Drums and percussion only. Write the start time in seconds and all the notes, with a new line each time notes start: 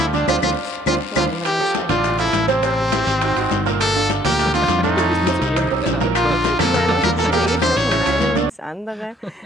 0.13 high bongo, high conga, short guiro, maracas
0.28 low bongo, high conga, high timbale, long guiro, claves, maracas
0.43 low bongo, high conga, high timbale, long guiro, claves, maracas
0.87 low bongo, high conga, high timbale, long guiro, claves, maracas
1.16 low bongo, high conga, high timbale, long guiro, claves, maracas
1.45 high bongo, high conga, high timbale, long guiro, maracas
1.60 high bongo, high conga
1.75 high bongo, high conga, high timbale, low timbale, short guiro, maracas
1.89 high bongo, high conga, low conga, high timbale, short guiro, maracas
2.04 high bongo, high conga, long guiro, maracas
2.18 high bongo, high conga, high timbale, maracas
2.33 high bongo, low bongo, high conga, high timbale, low timbale, short guiro, maracas
2.48 high conga, short guiro, maracas
2.63 high bongo, high conga, high timbale, long guiro, maracas
2.78 high bongo, high conga
2.92 high bongo, high conga, high timbale, low timbale, short guiro, maracas
3.07 high bongo, high timbale, short guiro, maracas
3.21 high bongo, high conga, high timbale, long guiro, maracas
3.36 high bongo, high conga, high timbale, maracas
3.51 high bongo, low bongo, high conga, low timbale, short guiro, maracas
3.66 high conga, short guiro, maracas
3.80 high bongo, high conga, high timbale, maracas
3.95 high bongo, high conga
4.10 high bongo, high conga, high timbale, low timbale, short guiro, maracas
4.25 high bongo, high conga, low conga, high timbale, short guiro, maracas
4.39 high bongo, long guiro, maracas
4.54 high bongo, high conga, high timbale, maracas
4.68 high bongo, low bongo, high conga, high timbale, low timbale, short guiro, maracas
4.83 high conga, short guiro, maracas
4.98 high bongo, high conga, high timbale, long guiro, maracas
5.13 high bongo, high conga
5.27 high bongo, high conga, high timbale, low timbale, short guiro, maracas
5.42 high bongo, high conga, high timbale, short guiro, maracas
5.56 high bongo, high conga, high timbale, long guiro, maracas
5.71 high bongo, high conga, high timbale
5.86 high bongo, low bongo, high conga, low timbale, short guiro, maracas
6.01 high conga, low timbale, short guiro, maracas
6.15 high bongo, high conga, high timbale, long guiro, claves, maracas
6.30 high bongo, high conga
6.45 high bongo, high conga, high timbale, low timbale, short guiro, maracas
6.59 high bongo, high conga, low conga, high timbale, short guiro, claves, maracas
6.74 high bongo, high conga, low conga, long guiro, maracas
6.88 high bongo, high timbale
7.03 high bongo, low bongo, high conga, high timbale, low timbale, short guiro, claves, maracas
7.18 high conga, short guiro, maracas
7.32 high bongo, high conga, high timbale, maracas
7.47 high bongo, maracas
7.62 high bongo, high conga, high timbale, low timbale, short guiro, claves, maracas
7.76 high bongo, high conga, high timbale, short guiro, maracas
7.91 high bongo, high conga, high timbale, long guiro, claves, maracas
8.06 high bongo, high conga, high timbale, maracas
8.20 high bongo, low bongo, high conga, low timbale, short guiro, maracas
8.35 high conga, short guiro, maracas